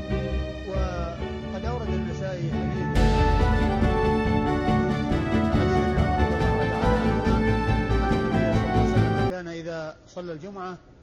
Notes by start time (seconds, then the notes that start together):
Already playing: G3 D#4 D#5
0.09 C2 G4 C5
0.32 C2 G4 C5
0.75 C2 G4 C5
0.95 C2 G4 C5
1.18 D2 D3 D4 F#4 A4 D5
1.27 D3
1.34 D3
1.40 D2 D3 F#4 A4
1.50 D3
1.58 D3
1.63 D2 D3 F#4 A4
1.74 D3
1.82 D2 D3 F#4 A4
1.90 D3
1.96 D3
2.04 D2 D3 F#4
2.08 D3 F#3 A4
2.19 D3
2.27 D3
2.35 D3
2.42 D3
2.50 D2 D3 F#4 A4 F#5
2.57 D3
2.65 D3
2.73 D2 D3 F#4 A4 A5
2.80 D3
2.88 D3
2.95 D2 F#3 D4 A4 F#5 A5, concert bass drum, snare, crash
3.16 D2 D4 A4 F#5
3.28 snare
3.38 D2 D4 A4 B4 F#5 B5, concert bass drum, snare
3.50 A4 A5, snare
3.59 D2 D4 A4 F#5, snare
3.66 G4 G5
3.80 D2 F#3 D4 F#4 A4 F#5 A5, concert bass drum, snare
4.03 D2 D4 A4 F#5, snare
4.24 D2 D4 A4 F#5, concert bass drum
4.45 D2 D4 F#4 A4 F#5, snare
4.67 D2 D4 A4 F#5, concert bass drum, snare
4.89 D2 D4 A4 D5 F#5, snare
5.10 D2 B3 D4 E4 A4 E5 F#5, concert bass drum, snare
5.31 D2 D4 A4 F#5, snare
5.43 snare
5.52 D2 F#3 D4 F#4 A4 F#5, concert bass drum, snare
5.74 D2 D4 A4 F#5, snare
5.86 snare
5.94 D2 F#3 A3 D4 F#4 A4 F#5, concert bass drum, snare
5.99 F#4
6.17 D2 D4 A4 F#5 A5, snare
6.30 snare
6.39 A1 A2 G3 C4 A4 G5 A5, concert bass drum, snare, crash
6.61 A1 A2 C4 A4 G5
6.73 snare
6.81 A1 A2 C4 D4 A4 B4 G5 B5, concert bass drum, snare
6.94 A4 A5, snare
7.04 A1 A2 C4 A4 G5, snare
7.10 G4 G5
7.23 A1 A2 G3 C4 A4 G5 A5, concert bass drum, snare
7.46 A1 A2 C4 A4 G5, snare
7.68 A1 A2 C4 A4 G5, concert bass drum
7.88 A1 A2 C4 G4 A4 G5, snare
8.10 A1 A2 C4 A4 G5, concert bass drum, snare
8.31 A1 A2 C4 E4 A4 E5 G5, snare
8.53 A1 A2 C4 F#4 A4 F#5 G5, concert bass drum, snare
8.74 A1 A2 C4 A4 G5, snare
8.86 snare
8.95 A1 A2 G3 C4 G4 A4 G5, concert bass drum, snare
9.17 A1 A2 C4 A4 G5, snare